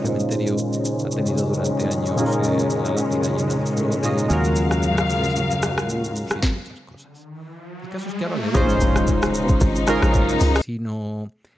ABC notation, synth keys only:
X:1
M:4/4
L:1/8
Q:"Swing 16ths" 1/4=113
K:Bbm
V:1 name="Synth keys"
[B,,A,DEFc]8 | [B,,A,DEFAB]6- [B,,A,DEFAB] [B,,A,DEFe] | [A,DFGB]8 | z8 |
[A,DEFc]3 z2 [A,DEFB]2 z |]